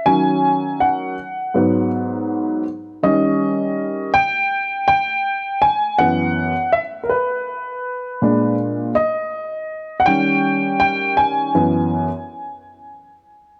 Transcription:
0.06 D#3 F#3 C#4 G#5
0.80 F#5
1.54 G#2 F#3 B3
3.03 D#3 G3 C#4 D#5
4.14 G5
4.88 G5
5.62 G#5
5.99 F#2 E3 B3 F#5
6.73 E5
7.04 A#4
7.09 B4
8.22 A#2 G#3 D4
8.95 D#5
10.00 F#5
10.06 D#3 G3 C#4 G5
10.80 G5
11.17 G#5
11.55 F#2 E3 B3

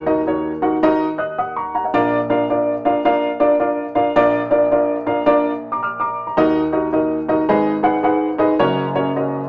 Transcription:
Already playing: D#2 D#3
0.06 D#4 F#4 A#4 D#5
0.27 D#4 F#4 A#4 C#5
0.62 D#4 F#4 A#4 F#5
0.83 D#4 F#4 A#4 D#5
1.18 D#5 D#6 F#6
1.38 F#5 D#6
1.56 A#5 C#6
1.75 F#5 A#5
1.84 D#5 F#5
1.94 A#1 A#2 D4 F4 A#4 D5
2.30 D4 F4 A#4 F5
2.50 D4 F4 A#4 D5
2.85 D4 F4 A#4 F5
3.05 D4 F4 A#4 F5
3.40 D4 F4 A#4 D5
3.60 D4 F4 A#4 D5
3.95 D4 F4 A#4 F5
4.16 A#1 A#2 D4 F4 A#4 D5
4.51 D4 F4 A#4 D5
4.71 D4 F4 A#4 D5
5.06 D4 F4 A#4 F5
5.26 D4 F4 A#4 D5
5.72 A#5 D6
5.83 D6 F6
6.00 A#5 D6
6.27 A#5
6.37 D#2 D#3 D#4 F#4 A#4 D#5
6.72 D#4 F#4 A#4 D#5
6.93 D#4 F#4 A#4 D#5
7.28 D#4 F#4 A#4 D#5
7.49 G#1 G#2 D#4 G#4 B4 D#5
7.83 D#4 G#4 B4 F#5
8.03 D#4 G#4 B4 F#5
8.38 D#4 G#4 B4 D#5
8.59 F#1 F#2 C#4 F#4 A#4 C#5
8.95 C#4 F#4 A#4 C#5
9.16 C#4 F#4 A#4 D#5

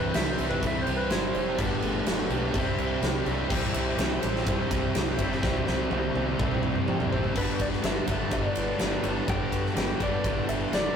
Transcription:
Already playing: C2 C3 E3 G3 C4 E4 C5
0.00 G4 B4
0.06 C4 E4
0.14 C2 C3 G3 C4 E4 G4 E5, snare, crash
0.32 C5
0.38 C2 C3 G3 C4 E4 G4, crash
0.49 C4 E4 G4 B4, kick
0.62 C2 G3, kick, crash
0.67 E5
0.73 C4 E4 G4
0.82 G3 C4 C5
0.87 C2 E4 G4, crash
0.97 B4
1.09 G1 C3 G3 C4 E4 G4 C5, snare, crash
1.34 F1 G3 C4 E4 G4, crash
1.47 C4 E4 G4
1.58 G1 G2 D3 G3 A3 B3 D4 G4 B4, kick, crash
1.82 G1 A3 B3 D4 G4, crash
1.94 A3 B3 D4 G4
2.06 F1 G2 D3 A3 B3 D4 G4, snare, crash
2.29 B1 G2 D3 G3 A3 B3 D4, crash
2.33 D4 G4
2.42 A3 B3 D4 G4
2.53 C2 C3 G3 C4 D4 E4 G4 C5, kick, crash
2.67 D4 E4 G4
2.78 C2 G3 C4 D4 G4, crash
3.00 C2 C3 G3 D4 E4 G4, snare, crash
3.26 C2 C3 G3 C4 D4 E4 G4, crash
3.37 D4 E4 G4
3.49 C2 C3 E3 G3 C4 D4 E4 G4 C5, kick, crash
3.73 C2 G3 C4 D4 E4 G4, ride
3.96 C2 C3 E3 G3 C4 D4 G4, snare, ride
4.01 E4
4.08 G3 C4 D4 G4
4.20 A1 G3 C4 D4 E4, ride
4.24 G4
4.36 snare
4.45 G2 C3 G3 C4 E4, kick, ride
4.57 G3 C4 D4 G4
4.69 C2 C3 G3 C4 E4, kick, ride
4.73 D4 G4
4.95 C2 C3 E3 G3 C4 D4 E4 G4, snare, ride
5.18 G1 C3 E3 G3 C4 D4 E4 G4, kick, ride
5.30 G3 C4 D4 G4, snare
5.42 C2 C3 E3 G3 C4 D4 E4 G4, kick, snare
5.65 C2 G3 C4 D4 E4 G4, snare
5.89 C2 C3 E3 G3 C4 D4 E4 G4, high tom
6.02 G3 C4 D4 G4
6.14 C2 G3 C4 D4 E4 G4, high tom
6.39 C2 C3 G3 C4 E4, kick, mid tom
6.52 G3 C4 D4 G4, mid tom
6.62 C3 G3 C4 E4, mid tom
6.66 D4 G4
6.76 mid tom
6.87 F2 C3 E3 G3 C4 D4 E4 G4, mid tom
7.00 floor tom
7.09 A1 G3 C4 E4, floor tom
7.14 C3 E3 D4 G4
7.24 G3 C4 D4 G4, floor tom
7.35 G1 G2 D3 G3 B3 D4 G4 B4, kick, crash
7.59 G1 G3 B3 D4 G4 D5, kick, ride
7.73 snare
7.81 G1 G2 B3, snare, ride
7.85 D3 G3 D4 G4 E5
8.05 G1 G2 D3 G3, kick, ride
8.10 G2 B3 D4 G4 E5
8.21 G3 B3 D4 G4
8.29 G1 G2 D3 G3 D5, kick, ride
8.34 B3 D4
8.44 G3 B3 D4 G4
8.56 G1, ride
8.79 G1 G2 D3 G3 B3 D4 G4, snare, ride
9.01 G1 G2 D3 G3, ride
9.06 B3 D4 G4
9.17 G3 B3 D4 G4
9.28 G1 G2 D3 G3 B3 D4 G4 G5, kick, ride
9.52 G3 B3 D4 G4, kick, ride
9.66 snare
9.75 G1 G2 D3 G3 B3 D4 G4 G5, snare, ride
9.99 G1 G2 D3 G3 B3 D4 G4 D5, kick, ride
10.11 G3 B3 D4 G4
10.24 G1 G2 D3 G3 B3 D4, kick, ride
10.35 G3 B3 D4 G4
10.49 G1 E5, ride
10.71 F1 G2 D3 G3 B3 D4 G4 D5, snare, ride

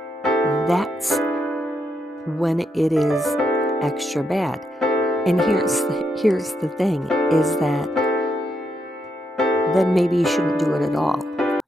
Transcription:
Already playing: C4 E4 G4 A4
0.24 C4 E4 G4 A4
1.10 D4 E4 G#4 B4
2.96 G#4 E5
3.10 D5
3.25 D4 B4
3.38 C4 E4 G4 A4
4.81 C4 E4 G4 A4
5.38 C4 D4 F4 A4
7.10 C4 D4 F4 A4
7.96 C4 E4 G4 A4
9.38 C4 E4 G4 A4
10.24 D4 E4 G#4 B4
11.39 D4 F4 G4 B4

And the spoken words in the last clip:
That's when it is extra bad. And here's the, here's the thing is that then maybe you shouldn't do it at all.